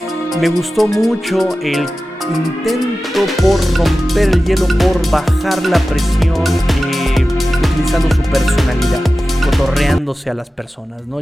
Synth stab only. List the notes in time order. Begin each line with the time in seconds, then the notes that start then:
0.32 C4 F4 C5 F5
1.73 C4 F4 C5 F5
2.20 C4 F4 C5 F5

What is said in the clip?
Me gustó mucho el intento por romper el hielo, por bajar la presión, eh, utilizando su personalidad, cotorreándose a las personas, ¿no?